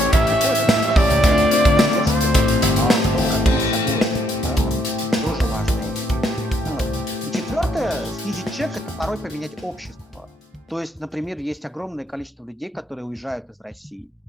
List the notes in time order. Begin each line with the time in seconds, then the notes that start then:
Already playing: A2 E3 A3 C#4 E4 G4 C5 C#5 B5
0.12 A1 A2 E3 A3 E5, kick, closed hi-hat, cowbell
0.27 closed hi-hat
0.41 closed hi-hat
0.55 closed hi-hat
0.67 A2 E3 A3, snare, tambourine, cowbell
0.82 closed hi-hat
0.96 A1 A3 C#4 E4 G4 C#5 D5, kick, open hi-hat
1.10 C#2, closed hi-hat
1.23 D2 D3 A3 C4 D4 F4 C5, kick, closed hi-hat, cowbell
1.38 closed hi-hat
1.51 A3 C4 D4 F4 C5, closed hi-hat
1.65 D3, kick, closed hi-hat
1.79 snare, tambourine, cowbell
1.93 closed hi-hat
2.07 D2 C5, closed hi-hat
2.21 closed hi-hat
2.34 A1 A2 E3 A3 C4 E4 G4 C5, kick, closed hi-hat, cowbell
2.48 closed hi-hat
2.62 G1, closed hi-hat, cowbell
2.76 closed hi-hat
2.90 A2 E3 A3 A5, snare, tambourine, cowbell
3.04 G1, closed hi-hat
3.18 G1 A3 C4 E4 G4 C5, open hi-hat
3.32 G#1, closed hi-hat
3.45 A1 A2 A3 C4 E4 G4 C5, kick, crash
3.60 closed hi-hat
3.73 closed hi-hat
3.87 A2, closed hi-hat
4.01 muted slap bass stroke, snare
4.15 A2, closed hi-hat
4.29 closed hi-hat
4.43 D2, closed hi-hat
4.56 C2 A3 E4 G4 A4, kick, closed hi-hat
4.71 closed hi-hat
4.85 closed hi-hat
4.99 closed hi-hat
5.13 snare
5.26 A1, closed hi-hat
5.40 G1, kick, open hi-hat
5.54 G#1, closed hi-hat
5.68 A1 A2 A3 E4 G4 B4, kick, closed hi-hat
5.75 C5
5.82 closed hi-hat
5.96 closed hi-hat
6.09 A2, kick, closed hi-hat
6.23 muted slap bass stroke, snare
6.38 A2, closed hi-hat
6.52 kick, closed hi-hat
6.65 A1, closed hi-hat
6.79 C2 A3 E4 G4 C5, kick, closed hi-hat
6.93 closed hi-hat
7.07 closed hi-hat
7.21 closed hi-hat
7.35 snare
7.48 A1, closed hi-hat
7.62 A1 A2 A3 C#4 E4 G4 C#5, kick, closed hi-hat
7.77 G#1, closed hi-hat
7.91 A1, closed hi-hat
8.05 closed hi-hat
8.18 closed hi-hat
8.33 A2, closed hi-hat
8.47 muted slap bass stroke, snare
8.61 A2, closed hi-hat
8.74 closed hi-hat
8.88 E2, closed hi-hat
9.01 C#2 A3 E4 G4 A4, kick, closed hi-hat
9.16 closed hi-hat
9.30 closed hi-hat
9.44 closed hi-hat
9.58 snare
9.71 C2, closed hi-hat
9.85 C2, kick, closed hi-hat
9.99 C#2, closed hi-hat
10.12 D2 D3 A3 C4 D4 F4 C5, kick, closed hi-hat
10.28 closed hi-hat
10.41 closed hi-hat
10.54 D3, kick, closed hi-hat
10.69 muted slap bass stroke, snare
10.83 D3, closed hi-hat
10.97 closed hi-hat
11.10 D2, closed hi-hat
11.23 E2 A3 D4 F4 C5, kick, closed hi-hat
11.38 closed hi-hat
11.52 C6, closed hi-hat
11.66 F4 D5 A5, closed hi-hat
11.80 G4 E5 F5, snare
11.93 D2 A4 F5, closed hi-hat
12.07 C2 G4 D5 E5, closed hi-hat
12.21 C#2 F4 D5, closed hi-hat